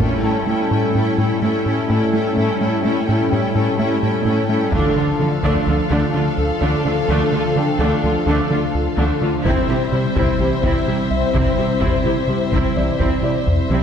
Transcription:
0.00 A2 G3 A3 C#4 E4 A4 G5, taiko
0.23 A3 C#4 E4 A4 G5 A5
0.47 A2 A3 C#4 E4 A4 G5
0.71 A2 A3 C#4 E4 A4 G5
0.94 A2 C#4 E4 A4 G5
1.18 A2 A3 C#4 E4 A4 G5
1.41 A2 A3 C#4 E4 A4 G5
1.66 A2 C#4 E4 A4 G5
1.89 A2 A3 C#4 E4 A4 G5
2.13 A3 C#4 E4 A4 G5
2.36 A2 A3 C#4 E4 A4 G5
2.60 A3 C#4 E4 A4 G5
2.83 A2 A3 C#4 E4 A4 G5
3.05 A2 A3 C#4 E4 A4 G5
3.30 A2 C#4 E4 G4 A4 G5
3.54 A2 A3 C#4 E4 A4 G5
3.77 A2 A3 C#4 E4 A4 G5
4.01 A2 C#4 E4 A4 G5
4.24 A2 A3 C#4 E4 A4 G5
4.48 A3 C#4 E4 A4 G5
4.72 D2 D3 F3 A3 D4 F4 A4 F5, taiko
4.96 D3 A3 D4 F4
5.19 D3 A3 D4
5.43 D2 D3 A3 D4 E6, taiko
5.67 D2 D3 F3 D4 F4
5.90 D2 D3 A3 D4
6.14 D3 A3 D4 F4
6.38 D2
6.61 D2 D3 A3 D4
6.85 D3 A3 D4 F4
7.08 D2 D3 A3 D4
7.32 D3 A3 D4 F4
7.56 D3 A3 D4 G5
7.79 D2 D3 A3 D4
8.03 D2 D3 F3 D4 F4
8.26 D2 D3 A3 D4
8.50 D3 A3 D4 F4
8.75 D2
8.97 D2 D3 A3 D4
9.22 D3 A3 D4 F4
9.44 C2 C3 G3 C4 E4 C5 E5, taiko
9.69 C3 G3 E4 G4
9.92 C3 G3 E4
10.16 C2 C3 C4 E4, taiko
10.39 C2 C3 E3 E4 G4
10.64 C2 C3 C4 E4, taiko
10.87 C3 G3 E4 G4
11.11 C2 E5
11.34 C2 C3 C4 E4, taiko
11.58 C3 G3 E4 G4
11.81 C2 C3 C4 E4, taiko
12.05 C3 G3 E4 G4
12.27 C3 G3 E4
12.52 C2 C3 C4 E4, taiko
12.76 C2 C3 E3 E4 G4 D5
12.99 C2 C3 C4 E4, taiko
13.23 C3 G3 E4 G4 D5
13.46 C2, taiko low-mid
13.70 C2 C3 C4 E4, taiko high

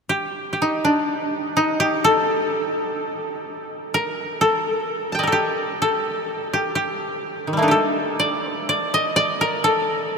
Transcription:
0.09 G4
0.53 G4
0.62 D#4
0.85 D4
1.57 D#4
1.80 G4
2.04 A4
3.94 A#4
4.41 A4
5.12 G5 A5
5.19 D5 D#5
5.23 A#4
5.27 A4
5.32 G4
5.82 A4
6.53 G4
6.75 G4
7.47 D#3
7.53 G3
7.57 A3 A#3
7.62 D4 D#4
7.68 G4 A4
8.20 D5
8.51 A#4
8.69 D5
8.94 D#5
9.16 D5
9.41 A#4
9.64 A4

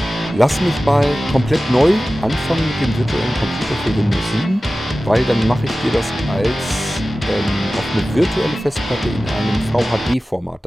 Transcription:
Already playing: A2 E3 A3
0.00 A1 A2 E3 A3
0.24 muted fingered electric bass stroke, muted distorted electric guitar stroke
0.50 D1 D2 A2 D3, kick, crash
0.76 D1 D2 A2, kick
1.02 C2 C3 G3 C4, kick, crash
1.27 D1 D2 A2, kick
1.54 D1 D2 A2 D3, snare, crash
1.79 E1 E2 B2 E3, kick
2.05 D1 D2 A2, kick, crash
2.30 F1 F2 C3 F3, kick
2.57 G1 G2 D3 G3, kick, crash
2.84 D1 D2 A2, kick
3.08 D1 D2 A2 D3, kick, crash
3.34 F1 F2 C3 F3, kick
3.60 D1 D2 A2 D3, snare, crash
3.86 D1 D2 A2, kick
4.12 A1 A2 E3 A3, kick, crash
4.38 muted distorted electric guitar stroke, muted fingered electric bass stroke
4.63 D1 D2 A2 D3, kick, crash
4.89 D1 D2 A2, kick
5.16 C2 C3 G3 C4, kick, crash
5.42 D1 D2 A2, kick
5.67 D1 D2 A2 D3, snare, crash
5.92 E1 E2 B2 E3, kick
6.19 D1 D2 A2, kick, crash
6.45 F1 F2 C3 F3, kick
6.70 G1 G2 D3 G3, kick, crash
6.96 D1 D2 A2, kick
7.21 D1 D2 A2 D3, kick, crash
7.46 F1 F2 C3 F3, kick
7.71 D1 D2 A2 D3, snare, crash
7.98 D1 D2 A2, kick
8.22 A1 A2 E3 A3, kick, crash
8.50 muted distorted electric guitar stroke, muted fingered electric bass stroke
8.76 D1 D2 A2 D3, kick, crash
9.02 D1 D2 A2, kick
9.27 C2 C3 G3 C4, kick, crash
9.54 D1 D2 A2, kick
9.78 D1 D2 A2 D3, snare, crash
10.05 E1 E2 B2 E3, kick

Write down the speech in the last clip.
lass mich mal komplett neu anfangen mit dem virtuellen Computer für Windows 7, weil dann mache ich dir das als ähm, auf eine virtuelle Festplatte in einem VHD-Format.